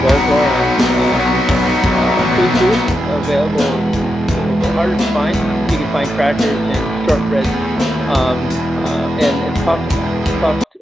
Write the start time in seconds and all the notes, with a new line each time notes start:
0.06 B1 B2 F#3 B3 D#4 F#4, kick, open hi-hat
0.41 B1 F#3 B3 D#4 F#4
0.60 B3 D#4 F#4
0.77 B1 B2 F#3 B3 D#4 F#4, snare, open hi-hat
0.96 B3 D#4 F#4
1.12 B1 B2 F#3 B3 D#4 F#4
1.30 B3 D#4 F#4
1.49 B1, kick, open hi-hat
1.64 B3 D#4 F#4
1.81 B1 F#3 B3 D#4 F#4, kick
2.00 B3 D#4 F#4
2.16 A1 B2 F#3 B3 D#4 F#4, high tom
2.34 B3 D#4 F#4, mid tom
2.53 B1, snare
2.68 B3 D#4 F#4, snare
2.86 E1 E2 E3 G#3 B3 E4 G#4, kick, closed hi-hat
3.22 E1 G#3, closed hi-hat
3.58 E1 B3, snare, closed hi-hat
3.93 E1 G#3, kick, closed hi-hat
4.28 E1 E3, kick, closed hi-hat
4.61 C#2 E3 G#3 B3 E4 G#4, kick, closed hi-hat
4.96 C#2 E3 G#3 B3 E4 G#4, snare, closed hi-hat
5.33 B1 B3, kick, closed hi-hat
5.66 A1 A2 A3 B3 E4 A4, kick, closed hi-hat
6.03 A1 A3, closed hi-hat
6.37 A1 B3, snare, closed hi-hat
6.74 A1 A3, kick, closed hi-hat
7.09 A1, kick, closed hi-hat
7.41 E2 A3 B3 E4 A4, kick, closed hi-hat
7.76 D#2 A3 B3 E4 A4, closed hi-hat
7.80 snare
8.12 E1 E2 E3 B3 E4 G#4, kick, closed hi-hat
8.49 E1 E2, closed hi-hat
8.83 E1 G#3, closed hi-hat
9.18 E1 B3, snare, closed hi-hat
9.55 E1 G#3, kick, closed hi-hat
9.88 E1 E3 B3 E4 G#4, kick, closed hi-hat
10.23 C#2 E3 B3 E4 G#4, kick, closed hi-hat
10.60 C#2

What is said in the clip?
bulgur and um, uh, couscous available, a little bit harder to find. You can find crackers and shortbreads um, uh, and and puffed puffed